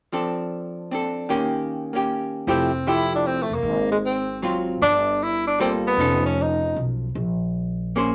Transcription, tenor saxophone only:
0, 0, Header, 1, 2, 480
1, 0, Start_track
1, 0, Tempo, 390879
1, 152, Time_signature, 3, 2, 24, 8
1, 10001, End_track
2, 0, Start_track
2, 0, Title_t, "Tenor saxophone"
2, 0, Program_c, 0, 66
2, 3067, Note_on_c, 0, 60, 87
2, 3543, Note_on_c, 0, 64, 99
2, 3561, Note_off_c, 0, 60, 0
2, 3840, Note_off_c, 0, 64, 0
2, 3874, Note_on_c, 0, 62, 87
2, 4011, Note_on_c, 0, 60, 84
2, 4029, Note_off_c, 0, 62, 0
2, 4205, Note_on_c, 0, 57, 75
2, 4223, Note_off_c, 0, 60, 0
2, 4348, Note_on_c, 0, 58, 93
2, 4367, Note_off_c, 0, 57, 0
2, 4802, Note_off_c, 0, 58, 0
2, 4809, Note_on_c, 0, 56, 73
2, 4880, Note_off_c, 0, 56, 0
2, 4981, Note_on_c, 0, 60, 78
2, 5415, Note_off_c, 0, 60, 0
2, 5922, Note_on_c, 0, 62, 102
2, 6423, Note_on_c, 0, 64, 96
2, 6441, Note_off_c, 0, 62, 0
2, 6711, Note_off_c, 0, 64, 0
2, 6718, Note_on_c, 0, 62, 85
2, 6870, Note_off_c, 0, 62, 0
2, 6890, Note_on_c, 0, 60, 81
2, 7027, Note_off_c, 0, 60, 0
2, 7210, Note_on_c, 0, 59, 90
2, 7645, Note_off_c, 0, 59, 0
2, 7682, Note_on_c, 0, 61, 81
2, 7882, Note_on_c, 0, 63, 75
2, 7901, Note_off_c, 0, 61, 0
2, 8338, Note_off_c, 0, 63, 0
2, 10001, End_track
0, 0, End_of_file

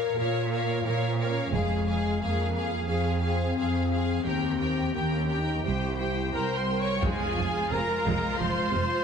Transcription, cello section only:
0, 0, Header, 1, 2, 480
1, 0, Start_track
1, 0, Key_signature, -4, "minor"
1, 0, Tempo, 678733
1, 1093, Time_signature, 4, 2, 24, 8
1, 3012, Tempo, 688863
1, 6337, End_track
2, 0, Start_track
2, 0, Title_t, "Cello section"
2, 0, Program_c, 0, 48
2, 118, Note_on_c, 0, 46, 59
2, 549, Note_off_c, 0, 46, 0
2, 602, Note_on_c, 0, 46, 55
2, 1030, Note_off_c, 0, 46, 0
2, 1076, Note_on_c, 0, 41, 56
2, 1508, Note_off_c, 0, 41, 0
2, 1567, Note_on_c, 0, 41, 51
2, 1994, Note_off_c, 0, 41, 0
2, 2037, Note_on_c, 0, 41, 52
2, 2469, Note_off_c, 0, 41, 0
2, 2518, Note_on_c, 0, 41, 51
2, 2949, Note_off_c, 0, 41, 0
2, 3001, Note_on_c, 0, 39, 49
2, 3428, Note_off_c, 0, 39, 0
2, 3488, Note_on_c, 0, 39, 43
2, 3917, Note_off_c, 0, 39, 0
2, 3978, Note_on_c, 0, 36, 43
2, 4407, Note_off_c, 0, 36, 0
2, 4461, Note_on_c, 0, 36, 40
2, 4889, Note_off_c, 0, 36, 0
2, 4938, Note_on_c, 0, 41, 53
2, 4994, Note_off_c, 0, 41, 0
2, 5183, Note_on_c, 0, 41, 38
2, 5238, Note_off_c, 0, 41, 0
2, 5425, Note_on_c, 0, 41, 37
2, 5481, Note_off_c, 0, 41, 0
2, 5663, Note_on_c, 0, 41, 52
2, 5719, Note_off_c, 0, 41, 0
2, 5900, Note_on_c, 0, 41, 41
2, 5956, Note_off_c, 0, 41, 0
2, 6136, Note_on_c, 0, 41, 40
2, 6192, Note_off_c, 0, 41, 0
2, 6337, End_track
0, 0, End_of_file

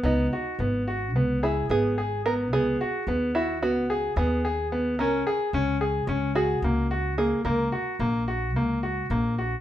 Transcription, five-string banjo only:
0, 0, Header, 1, 2, 480
1, 0, Start_track
1, 0, Tempo, 549954
1, 36, Time_signature, 9, 3, 24, 8
1, 8385, End_track
2, 0, Start_track
2, 0, Title_t, "Five-string banjo"
2, 0, Program_c, 0, 105
2, 43, Note_on_c, 0, 63, 67
2, 1248, Note_off_c, 0, 63, 0
2, 1252, Note_on_c, 0, 64, 74
2, 1493, Note_on_c, 0, 68, 79
2, 1495, Note_off_c, 0, 64, 0
2, 1936, Note_off_c, 0, 68, 0
2, 1969, Note_on_c, 0, 70, 82
2, 2034, Note_off_c, 0, 70, 0
2, 2208, Note_on_c, 0, 68, 84
2, 2922, Note_on_c, 0, 64, 78
2, 2949, Note_off_c, 0, 68, 0
2, 3160, Note_off_c, 0, 64, 0
2, 3164, Note_on_c, 0, 66, 83
2, 3607, Note_off_c, 0, 66, 0
2, 3639, Note_on_c, 0, 68, 82
2, 4320, Note_off_c, 0, 68, 0
2, 4355, Note_on_c, 0, 70, 84
2, 5546, Note_on_c, 0, 66, 81
2, 5583, Note_off_c, 0, 70, 0
2, 6228, Note_off_c, 0, 66, 0
2, 6267, Note_on_c, 0, 68, 72
2, 6497, Note_off_c, 0, 68, 0
2, 6500, Note_on_c, 0, 70, 73
2, 8385, Note_off_c, 0, 70, 0
2, 8385, End_track
0, 0, End_of_file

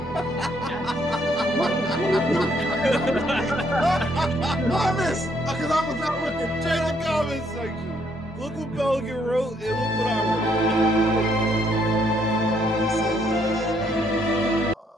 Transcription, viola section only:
0, 0, Header, 1, 2, 480
1, 0, Start_track
1, 0, Key_signature, 0, "minor"
1, 0, Tempo, 1086957
1, 880, Tempo, 1165049
1, 1360, Tempo, 1273885
1, 1831, Time_signature, 4, 2, 24, 8
1, 2320, Tempo, 1318681
1, 3760, Tempo, 1050788
1, 5200, Tempo, 1020408
1, 6104, End_track
2, 0, Start_track
2, 0, Title_t, "Viola section"
2, 0, Program_c, 0, 48
2, 0, Note_on_c, 0, 56, 75
2, 0, Note_on_c, 0, 59, 80
2, 1815, Note_off_c, 0, 56, 0
2, 1815, Note_off_c, 0, 59, 0
2, 1829, Note_on_c, 0, 57, 52
2, 1831, Note_on_c, 0, 60, 64
2, 2254, Note_off_c, 0, 57, 0
2, 2255, Note_off_c, 0, 60, 0
2, 2319, Note_on_c, 0, 52, 71
2, 2790, Note_off_c, 0, 52, 0
2, 2803, Note_on_c, 0, 56, 59
2, 3287, Note_off_c, 0, 56, 0
2, 3288, Note_on_c, 0, 57, 62
2, 3756, Note_off_c, 0, 57, 0
2, 3760, Note_on_c, 0, 64, 98
2, 3761, Note_on_c, 0, 57, 90
2, 4699, Note_off_c, 0, 64, 0
2, 4700, Note_off_c, 0, 57, 0
2, 4713, Note_on_c, 0, 57, 73
2, 4714, Note_on_c, 0, 64, 79
2, 5658, Note_off_c, 0, 57, 0
2, 5659, Note_off_c, 0, 64, 0
2, 5681, Note_on_c, 0, 59, 83
2, 5681, Note_on_c, 0, 64, 90
2, 6104, Note_off_c, 0, 59, 0
2, 6104, Note_off_c, 0, 64, 0
2, 6104, End_track
0, 0, End_of_file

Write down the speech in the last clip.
yes. What, what are you doing? Because I was not looking. Check the comment section. Look what Pelican wrote, and look what I wrote. he said, uh,